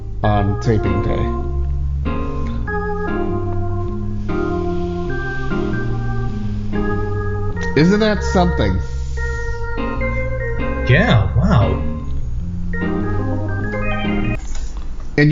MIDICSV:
0, 0, Header, 1, 4, 480
1, 0, Start_track
1, 0, Key_signature, -4, "minor"
1, 0, Tempo, 608519
1, 177, Time_signature, 4, 2, 24, 8
1, 11322, End_track
2, 0, Start_track
2, 0, Title_t, "Tonewheel organ"
2, 0, Program_c, 0, 16
2, 191, Note_on_c, 0, 68, 80
2, 496, Note_off_c, 0, 68, 0
2, 507, Note_on_c, 0, 65, 67
2, 1109, Note_off_c, 0, 65, 0
2, 2111, Note_on_c, 0, 68, 97
2, 2415, Note_off_c, 0, 68, 0
2, 2424, Note_on_c, 0, 65, 82
2, 3027, Note_off_c, 0, 65, 0
2, 3382, Note_on_c, 0, 65, 77
2, 3986, Note_off_c, 0, 65, 0
2, 4021, Note_on_c, 0, 67, 78
2, 4329, Note_off_c, 0, 67, 0
2, 4343, Note_on_c, 0, 65, 72
2, 4493, Note_off_c, 0, 65, 0
2, 4522, Note_on_c, 0, 67, 69
2, 4957, Note_off_c, 0, 67, 0
2, 5328, Note_on_c, 0, 68, 82
2, 5919, Note_off_c, 0, 68, 0
2, 5968, Note_on_c, 0, 70, 90
2, 6263, Note_off_c, 0, 70, 0
2, 6273, Note_on_c, 0, 68, 79
2, 6418, Note_off_c, 0, 68, 0
2, 6446, Note_on_c, 0, 70, 81
2, 6879, Note_off_c, 0, 70, 0
2, 7234, Note_on_c, 0, 70, 80
2, 7833, Note_off_c, 0, 70, 0
2, 7895, Note_on_c, 0, 72, 86
2, 8188, Note_off_c, 0, 72, 0
2, 8204, Note_on_c, 0, 70, 85
2, 8345, Note_off_c, 0, 70, 0
2, 8376, Note_on_c, 0, 72, 75
2, 8805, Note_off_c, 0, 72, 0
2, 10045, Note_on_c, 0, 70, 82
2, 10149, Note_off_c, 0, 70, 0
2, 10163, Note_on_c, 0, 67, 74
2, 10248, Note_off_c, 0, 67, 0
2, 10280, Note_on_c, 0, 68, 95
2, 10403, Note_on_c, 0, 60, 54
2, 10426, Note_off_c, 0, 68, 0
2, 10507, Note_on_c, 0, 63, 78
2, 10567, Note_off_c, 0, 60, 0
2, 10620, Note_off_c, 0, 63, 0
2, 10638, Note_on_c, 0, 67, 72
2, 10726, Note_off_c, 0, 67, 0
2, 10757, Note_on_c, 0, 68, 72
2, 10834, Note_on_c, 0, 72, 86
2, 10853, Note_off_c, 0, 68, 0
2, 10892, Note_off_c, 0, 72, 0
2, 10900, Note_on_c, 0, 75, 74
2, 10975, Note_on_c, 0, 79, 102
2, 11057, Note_off_c, 0, 75, 0
2, 11095, Note_off_c, 0, 79, 0
2, 11108, Note_on_c, 0, 77, 88
2, 11202, Note_off_c, 0, 77, 0
2, 11236, Note_on_c, 0, 75, 83
2, 11322, Note_off_c, 0, 75, 0
2, 11322, End_track
3, 0, Start_track
3, 0, Title_t, "Hollow-body jazz guitar"
3, 0, Program_c, 1, 26
3, 667, Note_on_c, 1, 58, 55
3, 669, Note_on_c, 1, 61, 56
3, 671, Note_on_c, 1, 68, 53
3, 674, Note_on_c, 1, 72, 61
3, 951, Note_off_c, 1, 58, 0
3, 952, Note_off_c, 1, 61, 0
3, 953, Note_off_c, 1, 68, 0
3, 954, Note_off_c, 1, 72, 0
3, 1620, Note_on_c, 1, 58, 65
3, 1625, Note_on_c, 1, 61, 65
3, 1628, Note_on_c, 1, 72, 64
3, 1629, Note_on_c, 1, 68, 72
3, 1907, Note_off_c, 1, 58, 0
3, 1910, Note_off_c, 1, 61, 0
3, 1911, Note_off_c, 1, 68, 0
3, 1911, Note_off_c, 1, 72, 0
3, 2428, Note_on_c, 1, 53, 60
3, 2428, Note_on_c, 1, 56, 65
3, 2429, Note_on_c, 1, 63, 61
3, 2431, Note_on_c, 1, 67, 61
3, 2565, Note_off_c, 1, 53, 0
3, 2565, Note_off_c, 1, 56, 0
3, 2566, Note_off_c, 1, 63, 0
3, 2567, Note_off_c, 1, 67, 0
3, 3382, Note_on_c, 1, 53, 61
3, 3382, Note_on_c, 1, 56, 61
3, 3386, Note_on_c, 1, 63, 64
3, 3388, Note_on_c, 1, 67, 75
3, 3522, Note_off_c, 1, 53, 0
3, 3522, Note_off_c, 1, 56, 0
3, 3524, Note_off_c, 1, 63, 0
3, 3525, Note_off_c, 1, 67, 0
3, 4341, Note_on_c, 1, 53, 59
3, 4347, Note_on_c, 1, 56, 60
3, 4347, Note_on_c, 1, 63, 59
3, 4353, Note_on_c, 1, 67, 72
3, 4481, Note_off_c, 1, 53, 0
3, 4484, Note_off_c, 1, 56, 0
3, 4484, Note_off_c, 1, 63, 0
3, 4487, Note_off_c, 1, 67, 0
3, 5301, Note_on_c, 1, 53, 46
3, 5305, Note_on_c, 1, 56, 50
3, 5308, Note_on_c, 1, 63, 50
3, 5313, Note_on_c, 1, 67, 50
3, 5441, Note_off_c, 1, 53, 0
3, 5443, Note_off_c, 1, 56, 0
3, 5444, Note_off_c, 1, 63, 0
3, 5447, Note_off_c, 1, 67, 0
3, 7710, Note_on_c, 1, 58, 60
3, 7711, Note_on_c, 1, 68, 64
3, 7716, Note_on_c, 1, 61, 66
3, 7716, Note_on_c, 1, 72, 69
3, 7846, Note_off_c, 1, 58, 0
3, 7847, Note_off_c, 1, 68, 0
3, 7849, Note_off_c, 1, 61, 0
3, 7849, Note_off_c, 1, 72, 0
3, 8350, Note_on_c, 1, 58, 57
3, 8356, Note_on_c, 1, 61, 56
3, 8359, Note_on_c, 1, 68, 57
3, 8359, Note_on_c, 1, 72, 56
3, 8633, Note_off_c, 1, 58, 0
3, 8635, Note_off_c, 1, 61, 0
3, 8637, Note_off_c, 1, 68, 0
3, 8637, Note_off_c, 1, 72, 0
3, 9154, Note_on_c, 1, 58, 63
3, 9160, Note_on_c, 1, 61, 62
3, 9163, Note_on_c, 1, 68, 66
3, 9165, Note_on_c, 1, 72, 69
3, 9289, Note_off_c, 1, 58, 0
3, 9292, Note_off_c, 1, 61, 0
3, 9294, Note_off_c, 1, 68, 0
3, 9295, Note_off_c, 1, 72, 0
3, 10105, Note_on_c, 1, 53, 62
3, 10107, Note_on_c, 1, 56, 59
3, 10113, Note_on_c, 1, 63, 70
3, 10116, Note_on_c, 1, 67, 68
3, 10245, Note_off_c, 1, 53, 0
3, 10247, Note_off_c, 1, 56, 0
3, 10250, Note_off_c, 1, 63, 0
3, 10251, Note_off_c, 1, 67, 0
3, 11074, Note_on_c, 1, 53, 66
3, 11078, Note_on_c, 1, 56, 68
3, 11078, Note_on_c, 1, 63, 76
3, 11081, Note_on_c, 1, 67, 67
3, 11211, Note_off_c, 1, 53, 0
3, 11213, Note_off_c, 1, 56, 0
3, 11213, Note_off_c, 1, 63, 0
3, 11215, Note_off_c, 1, 67, 0
3, 11322, End_track
4, 0, Start_track
4, 0, Title_t, "Tonewheel organ"
4, 0, Program_c, 2, 16
4, 0, Note_on_c, 2, 32, 88
4, 164, Note_off_c, 2, 32, 0
4, 184, Note_on_c, 2, 34, 78
4, 646, Note_off_c, 2, 34, 0
4, 665, Note_on_c, 2, 36, 78
4, 1126, Note_off_c, 2, 36, 0
4, 1138, Note_on_c, 2, 37, 85
4, 1603, Note_off_c, 2, 37, 0
4, 1616, Note_on_c, 2, 39, 87
4, 1771, Note_off_c, 2, 39, 0
4, 1780, Note_on_c, 2, 37, 54
4, 1938, Note_off_c, 2, 37, 0
4, 1949, Note_on_c, 2, 34, 67
4, 2092, Note_off_c, 2, 34, 0
4, 2108, Note_on_c, 2, 41, 79
4, 2567, Note_off_c, 2, 41, 0
4, 2582, Note_on_c, 2, 43, 81
4, 3044, Note_off_c, 2, 43, 0
4, 3063, Note_on_c, 2, 44, 81
4, 3525, Note_off_c, 2, 44, 0
4, 3535, Note_on_c, 2, 41, 88
4, 4000, Note_off_c, 2, 41, 0
4, 4011, Note_on_c, 2, 48, 80
4, 4478, Note_off_c, 2, 48, 0
4, 4487, Note_on_c, 2, 46, 82
4, 4956, Note_off_c, 2, 46, 0
4, 4966, Note_on_c, 2, 44, 79
4, 5436, Note_off_c, 2, 44, 0
4, 5455, Note_on_c, 2, 43, 81
4, 5920, Note_off_c, 2, 43, 0
4, 5936, Note_on_c, 2, 41, 75
4, 6401, Note_off_c, 2, 41, 0
4, 6419, Note_on_c, 2, 37, 78
4, 6882, Note_off_c, 2, 37, 0
4, 6892, Note_on_c, 2, 36, 78
4, 7359, Note_off_c, 2, 36, 0
4, 7368, Note_on_c, 2, 32, 84
4, 7837, Note_off_c, 2, 32, 0
4, 7860, Note_on_c, 2, 34, 80
4, 8324, Note_off_c, 2, 34, 0
4, 8339, Note_on_c, 2, 36, 79
4, 8803, Note_off_c, 2, 36, 0
4, 8817, Note_on_c, 2, 37, 80
4, 9283, Note_off_c, 2, 37, 0
4, 9300, Note_on_c, 2, 39, 91
4, 9454, Note_off_c, 2, 39, 0
4, 9464, Note_on_c, 2, 37, 55
4, 9621, Note_off_c, 2, 37, 0
4, 9625, Note_on_c, 2, 34, 65
4, 9771, Note_off_c, 2, 34, 0
4, 9780, Note_on_c, 2, 41, 82
4, 10246, Note_off_c, 2, 41, 0
4, 10258, Note_on_c, 2, 43, 81
4, 10725, Note_off_c, 2, 43, 0
4, 10735, Note_on_c, 2, 44, 85
4, 11205, Note_off_c, 2, 44, 0
4, 11216, Note_on_c, 2, 46, 91
4, 11322, Note_off_c, 2, 46, 0
4, 11322, End_track
0, 0, End_of_file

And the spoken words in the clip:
on taping day. Isn't that something? Yeah, wow. And